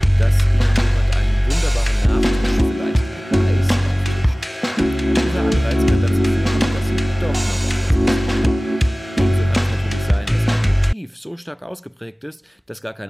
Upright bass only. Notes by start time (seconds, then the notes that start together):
0.03 F#1
3.33 F#1
4.80 C#2
5.53 C#2
5.89 F#1
9.18 F#1
10.28 A1
10.65 F#1